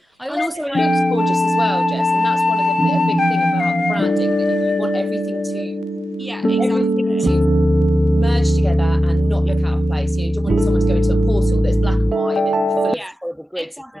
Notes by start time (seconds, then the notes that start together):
0.36 F5
0.75 F3 C4 D4 A4 G5
1.17 A5
1.97 A5
2.78 E3 F3 C4 D4
3.19 G5
3.60 F5
3.99 G3 D4 E4 A4 D5
6.43 G3 A#3 C#4 A4
7.23 D2 F3 C4 D4 A4
10.47 A1 G3 D4 E4 G#4
10.58 A4
12.12 A4 E5
12.36 D5 G5
12.53 E5 A5
12.77 A4 D5